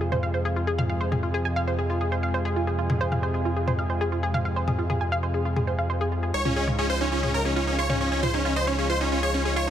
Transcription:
Already playing: analog synth bass F2, analog synth pad C3 F3 G#3 F4 G#4
0.01 synth pluck G#4
0.12 synth pluck C5, mid tom
0.23 synth pluck F5
0.34 synth pluck C5
0.45 synth pluck G#4
0.56 synth pluck F4
0.67 synth pluck G#4
0.78 synth pluck F5, mid tom
0.90 synth pluck F5
1.01 synth pluck C5
1.12 synth pluck G#4, mid tom
1.23 synth pluck F4
1.34 synth pluck G#4
1.45 synth pluck G#5
1.56 synth pluck F5
1.67 synth pluck C5
1.79 synth pluck G#4
1.90 synth pluck F4
2.01 synth pluck G#4
2.12 synth pluck C5
2.23 synth pluck F5
2.34 synth pluck C5
2.45 synth pluck G#4
2.56 synth pluck F4
2.67 synth pluck G#4
2.79 synth pluck F4
2.90 synth pluck G#4, mid tom
3.01 synth pluck C5
3.12 synth pluck F5, mid tom
3.23 synth pluck C5
3.34 synth pluck G#4
3.45 synth pluck F4
3.56 synth pluck G#4
3.67 synth pluck C5, mid tom
3.79 synth pluck F5
3.90 synth pluck C5
4.01 synth pluck G#4
4.12 synth pluck F4
4.23 synth pluck G#4
4.34 synth pluck F5, mid tom
4.45 synth pluck F5
4.56 synth pluck C5
4.68 synth pluck G#4, mid tom
4.79 synth pluck F4
4.90 synth pluck G#4, mid tom
5.01 synth pluck G#5
5.12 synth pluck F5
5.23 synth pluck C5
5.34 synth pluck G#4
5.45 synth pluck F4
5.56 synth pluck G#4, mid tom
5.67 synth pluck C5
5.79 synth pluck F5
5.90 synth pluck C5
6.01 synth pluck G#4
6.12 synth pluck F4
6.23 synth pluck G#4
6.34 analog synth bass C#2, analog synth pad C#3 F3 G#3 D#4 F4, synth pluck D#4, supersaw synth C#5
6.45 supersaw synth C#4, synth pluck F4, mid tom
6.56 supersaw synth C#4, synth pluck G#4
6.68 synth pluck C#5, mid tom
6.79 supersaw synth C#4, synth pluck G#4
6.90 synth pluck F4, supersaw synth C5
7.01 supersaw synth C#4, synth pluck D#4
7.12 supersaw synth C#4, synth pluck F4
7.23 supersaw synth C#4, synth pluck G#4, mid tom
7.34 supersaw synth A#4, synth pluck C#5
7.45 supersaw synth C#4, synth pluck G#4
7.56 supersaw synth C#4, synth pluck F4
7.67 supersaw synth C#4, synth pluck D#4
7.78 synth pluck F4, supersaw synth C#5
7.90 supersaw synth C#4, synth pluck C#5, mid tom
8.01 supersaw synth C#4, synth pluck C#5
8.12 supersaw synth C#4, synth pluck G#4
8.23 synth pluck F4, supersaw synth C5, mid tom
8.34 supersaw synth C#4, synth pluck D#4
8.45 supersaw synth C#4, synth pluck F4
8.56 supersaw synth C5, synth pluck D#5
8.67 supersaw synth C#4, synth pluck C#5
8.78 supersaw synth C#4, synth pluck G#4
8.89 synth pluck F4, supersaw synth C5
9.01 supersaw synth C#4, synth pluck D#4
9.12 supersaw synth C#4, synth pluck F4
9.23 synth pluck G#4, supersaw synth C#5
9.34 supersaw synth C#4, synth pluck C#5
9.45 supersaw synth C#4, synth pluck G#4
9.56 synth pluck F4, supersaw synth C#5

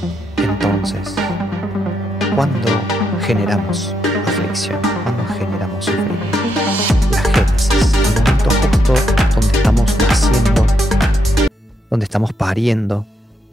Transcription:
Already playing: synth drone G2 G3, sub drop
0.03 synth arpeggio sound F3
0.38 synth arpeggio sound G#3, synth stab D4 G4 A#4
0.48 synth arpeggio sound G#3
0.60 synth arpeggio sound F3, synth stab D4 G4 A#4
0.71 synth arpeggio sound F3
0.83 synth arpeggio sound G3
1.06 synth arpeggio sound D4
1.17 synth arpeggio sound G#3, synth stab D4 G4 A#4
1.29 synth arpeggio sound F3
1.40 synth arpeggio sound G3
1.52 synth arpeggio sound F3
1.63 synth arpeggio sound G#3
1.75 synth arpeggio sound G3
1.86 synth arpeggio sound F3
2.21 synth arpeggio sound G#3, synth stab D4 G4 A#4
2.32 synth arpeggio sound G#3
2.44 synth arpeggio sound F3
2.55 synth arpeggio sound F3
2.67 synth arpeggio sound G3, synth stab D4 G4 A#4
2.89 synth arpeggio sound D4, synth stab D4 G4 A#4
3.00 synth arpeggio sound G#3
3.12 synth arpeggio sound F3
3.23 synth arpeggio sound G3
3.35 synth arpeggio sound F3
3.46 synth arpeggio sound G#3
3.58 synth arpeggio sound G3
3.69 synth arpeggio sound F3
4.04 synth arpeggio sound G#3, synth stab D4 G4 A#4
4.15 synth arpeggio sound G#3
4.27 synth arpeggio sound F3, synth stab D4 G4 A#4
4.38 synth arpeggio sound F3
4.50 synth arpeggio sound G3
4.73 synth arpeggio sound D4
4.84 synth arpeggio sound G#3, synth stab D4 G4 A#4
4.96 synth arpeggio sound F3
5.06 synth arpeggio sound G3
5.18 synth arpeggio sound F3
5.29 synth arpeggio sound G#3
5.41 synth arpeggio sound G3
5.52 synth arpeggio sound F3
5.87 synth arpeggio sound G#3, synth stab D4 G4 A#4
5.98 synth arpeggio sound G#3, reverse cymbal
6.10 synth arpeggio sound F3
6.21 synth arpeggio sound F3
6.33 synth arpeggio sound G#3, synth stab D4 G4 A#4
6.44 synth arpeggio sound A#3
6.56 synth stab D4 G4 A#4, synth arpeggio sound D#4
6.67 synth arpeggio sound G3
6.79 synth arpeggio sound G#3
6.90 synth drone G2 G3, synth arpeggio sound G3, kick, closed hi-hat
7.02 sub bass G1, synth arpeggio sound G3, closed hi-hat
7.13 synth arpeggio sound G4, open hi-hat
7.25 sub bass G1, synth arpeggio sound G3, cross-stick, closed hi-hat
7.36 synth arpeggio sound F3, kick, clap, closed hi-hat
7.47 sub bass G1, closed hi-hat
7.58 sub bass G1, open hi-hat
7.70 sub bass G1, synth stab D4 G4 A#4, closed hi-hat
7.81 synth arpeggio sound A#3, kick, closed hi-hat
7.93 sub bass G1, synth arpeggio sound G3, synth stab D4 G4 A#4, closed hi-hat
8.04 synth arpeggio sound G#3, open hi-hat
8.16 sub bass G1, cross-stick, closed hi-hat
8.27 synth arpeggio sound G4, kick, clap, closed hi-hat
8.39 sub bass G1, synth arpeggio sound G#3, closed hi-hat
8.50 sub bass G1, synth arpeggio sound G3, synth stab D4 G4 A#4, open hi-hat
8.62 sub bass G1, synth arpeggio sound G3, closed hi-hat
8.73 synth arpeggio sound G3, kick, closed hi-hat
8.85 sub bass G1, synth arpeggio sound G3, closed hi-hat
8.96 synth arpeggio sound G4, clap, open hi-hat
9.08 sub bass G1, synth arpeggio sound G3, cross-stick, closed hi-hat
9.19 synth arpeggio sound F3, kick, clap, closed hi-hat
9.31 sub bass G1, closed hi-hat
9.42 sub bass G1, open hi-hat
9.54 sub bass G1, synth stab D4 G4 A#4, closed hi-hat
9.65 synth arpeggio sound A#3, kick, closed hi-hat
9.77 sub bass G1, synth arpeggio sound G3, closed hi-hat
9.88 synth arpeggio sound G#3, open hi-hat
9.99 sub bass G1, synth stab D4 G4 A#4, cross-stick, closed hi-hat
10.10 synth arpeggio sound G4, kick, clap, closed hi-hat
10.22 sub bass G1, synth arpeggio sound G#3, synth stab D4 G4 A#4, closed hi-hat
10.33 sub bass G1, synth arpeggio sound G3, open hi-hat
10.45 sub bass G1, synth arpeggio sound G3, closed hi-hat
10.56 synth arpeggio sound G3, kick, closed hi-hat
10.68 sub bass G1, synth arpeggio sound G3, closed hi-hat
10.79 synth arpeggio sound G4, open hi-hat
10.91 sub bass G1, synth arpeggio sound G3, cross-stick, closed hi-hat
11.02 synth arpeggio sound F3, kick, clap, closed hi-hat
11.14 sub bass G1, closed hi-hat
11.25 sub bass G1, open hi-hat
11.37 sub bass G1, synth stab D4 G4 A#4, closed hi-hat

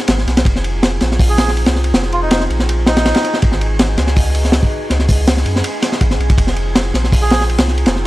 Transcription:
Already playing: synth texture G#5
0.08 sub bass G#1, snare, ride
0.18 snare
0.27 sub bass B1, snare, ride
0.37 snare, ride
0.45 sub bass F1, ambient pad C4 D#4 F4 G#4 C5, synth texture G#5, kick, ride
0.56 snare
0.64 ride
0.83 snare, ride
1.01 sub bass A#1, ambient pad C4 D#4 F4 G#4 C5, snare, ride
1.11 snare
1.19 kick, open hi-hat
1.29 melodica G#4
1.38 snare, ride
1.48 snare
1.57 ride
1.66 sub bass C2, snare, ride
1.76 snare
1.84 ride
1.94 sub bass F1, ambient pad C4 D#4 F4 G#4 C5, snare, ride
2.03 snare
2.12 melodica F4, ride
2.22 melodica D#4
2.31 snare, ride
2.40 snare
2.49 sub bass A#1, ambient pad C4 D#4 F4 G#4 C5, ride
2.59 snare
2.69 ride
2.86 melodica D#4, snare, ride
2.97 snare, ride
3.06 snare, ride
3.14 snare, ride
3.24 snare, ride
3.34 snare
3.42 sub bass G#1, ambient pad D#4 F#4 G#4 B4 D#5, kick, ride
3.52 snare
3.61 ride
3.79 snare, ride
3.97 sub bass C#2, ambient pad D#4 F#4 G#4 B4 D#5, snare, ride
4.07 snare
4.16 kick, open hi-hat
4.35 ride
4.44 snare
4.52 snare, ride
4.63 kick
4.90 sub bass C#2, ambient pad G#3 B3 C#4 E4 G#4, snare, ride
4.99 snare
5.08 kick, open hi-hat
5.27 snare, ride
5.37 snare
5.46 sub bass F#2, ambient pad G#3 B3 C#4 E4 G#4, ride
5.56 snare
5.64 ride
5.82 snare, ride
5.92 snare
6.01 sub bass G#1, kick, ride
6.11 snare
6.20 sub bass B1, ride
6.30 kick, ride
6.38 sub bass F1, ambient pad C4 D#4 F4 G#4 C5, kick, ride
6.47 snare
6.56 ride
6.75 snare, ride
6.94 sub bass A#1, ambient pad C4 D#4 F4 G#4 C5, snare, ride
7.04 snare
7.12 kick, open hi-hat
7.22 melodica G#4
7.30 snare, ride
7.41 snare
7.49 ride
7.58 sub bass C2, snare, ride
7.68 snare
7.78 ride
7.86 sub bass F1, ambient pad C4 D#4 F4 G#4 C5, snare, ride
7.96 snare

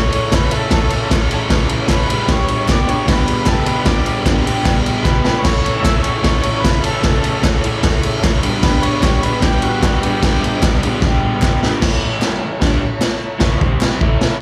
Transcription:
Already playing: overdriven electric guitar A2 E3 A3 C#4 A4, transistor combo organ E4 A4 C#5
0.12 ride
0.32 overdriven electric guitar A2 E3 A3 C#4 A4, transistor combo organ B4, kick, snare, clap, ride
0.51 overdriven electric guitar A2 E3 A3 C#4 A4, transistor combo organ A4, ride
0.70 overdriven electric guitar A2 E3 A3 C#4 A4, transistor combo organ A4, kick, snare, ride
0.90 ride
1.11 overdriven electric guitar A2 E3 A3 C#4 A4, kick, snare, clap, ride
1.31 overdriven electric guitar A2 E3 A3 C#4 A4, ride
1.50 overdriven electric guitar A2 E3 A3 C#4, kick, snare, ride
1.54 overdriven electric guitar A4
1.69 ride
1.88 overdriven electric guitar A2 E3 A3 C#4 A4, kick, snare, clap, ride
1.93 transistor combo organ B4
2.07 overdriven electric guitar G2 D3 G3 B3 D4 G4, transistor combo organ D4 G4 B4, ride
2.28 overdriven electric guitar G2 D3 G3 B3 D4 G4, transistor combo organ C#5, kick, snare, ride
2.48 ride
2.68 overdriven electric guitar G2 D3 G3 B3 D4 G4, transistor combo organ D5, kick, snare, clap, ride
2.88 overdriven electric guitar G2 D3 G3 B3 D4 G4, transistor combo organ C#5, ride
3.06 overdriven electric guitar G2 D3 G3 B3 D4 G4, transistor combo organ B4, kick, snare, ride
3.28 ride
3.45 overdriven electric guitar G2 D3 G3 B3 D4 G4, transistor combo organ A4, kick, snare, clap, ride
3.66 overdriven electric guitar G2 D3 G3 B3 D4 G4, transistor combo organ B4, ride
3.85 overdriven electric guitar G2 D3 G3 B3 D4 G4, transistor combo organ D5, kick, snare, ride
4.06 ride
4.26 overdriven electric guitar G2 D3 G3 B3 D4 G4, kick, snare, clap, ride
4.44 overdriven electric guitar G2 D3 G3 B3 D4 G4, ride
4.65 overdriven electric guitar G2 D3 G3 B3 D4 G4, kick, snare, ride
4.86 ride
5.03 overdriven electric guitar G2 D3 G3 B3 D4 G4, transistor combo organ B4, kick, snare, clap
5.23 overdriven electric guitar G2 D3 G3 B3 D4 G4, snare
5.39 overdriven electric guitar A2, transistor combo organ E4 C#5
5.43 overdriven electric guitar E3 A3 C#4 A4, transistor combo organ A4 C#5, kick, snare, crash
5.66 ride
5.80 overdriven electric guitar A2 E3 A3 C#4 A4, transistor combo organ E5, snare
5.85 kick, clap, ride
6.02 overdriven electric guitar A2 E3 A3 C#4 A4, transistor combo organ C#5, ride
6.21 overdriven electric guitar A2 E3 A3 C#4 A4, transistor combo organ C#5, kick, snare, ride
6.43 ride
6.60 overdriven electric guitar A2, transistor combo organ B4
6.64 overdriven electric guitar E3 A3 C#4 A4, kick, snare, clap, ride
6.82 overdriven electric guitar A2 E3 A3, transistor combo organ A4, ride
6.87 overdriven electric guitar C#4 A4
7.03 overdriven electric guitar A2 E3 A3 C#4 A4, transistor combo organ A4, kick, snare, ride
7.24 ride
7.43 overdriven electric guitar A2 E3 A3 C#4 A4, kick, snare, clap, ride
7.64 overdriven electric guitar A2 E3 A3 C#4 A4, ride
7.83 overdriven electric guitar A2 E3 A3 C#4 A4, kick, snare, ride
8.03 ride
8.23 overdriven electric guitar A2 E3 A3 C#4 A4, kick, snare, clap, ride
8.42 overdriven electric guitar G2 D3 G3 B3 D4 G4, transistor combo organ G3 D4 B4, ride
8.62 overdriven electric guitar G2 D3 G3 B3 D4 G4, transistor combo organ B4, kick, snare, ride
8.82 transistor combo organ C#5, ride
9.02 overdriven electric guitar G2 D3 G3 B3 D4 G4, transistor combo organ C#5, kick, snare, clap, ride
9.23 overdriven electric guitar G2 D3 G3 B3 D4 G4, transistor combo organ B4, ride
9.42 overdriven electric guitar G2 D3 G3 B3 D4 G4, transistor combo organ G4, kick, snare, ride
9.62 transistor combo organ F#4, ride
9.82 overdriven electric guitar G2 D3 G3 B3 D4 G4, kick, snare, clap, ride
10.02 overdriven electric guitar G2 D3 G3 B3, transistor combo organ G4, ride
10.06 overdriven electric guitar D4 G4
10.22 overdriven electric guitar G2 D3 G3 B3 D4 G4, kick, snare, ride
10.44 ride
10.62 overdriven electric guitar G2 D3 G3 B3 D4 G4, kick, snare, clap, ride
10.83 overdriven electric guitar G2 D3 G3 B3 D4 G4, ride
11.01 overdriven electric guitar G2 D3 G3 D4, kick, snare
11.06 overdriven electric guitar B3 G4
11.42 overdriven electric guitar G2 D3 G3 B3 D4 G4, kick, snare, clap
11.63 overdriven electric guitar G2 D3 G3 B3 D4 G4, snare
11.82 overdriven electric guitar A2 E3 A3, transistor combo organ E4 A4 C#5, kick, snare, crash
12.22 overdriven electric guitar G2 D3 G3, snare, clap, crash
12.41 overdriven electric guitar A2 E3
12.60 overdriven electric guitar G3 D4 G4, kick, snare, crash
13.01 snare, clap, crash
13.39 overdriven electric guitar A2 E3 A3, kick, snare, crash
13.60 overdriven electric guitar C3 G3 C4, transistor combo organ C4 G4 C5, kick
13.81 snare, clap, crash
13.99 overdriven electric guitar A2 E3 A3, transistor combo organ E4 A4 C#5, kick
14.21 snare, crash

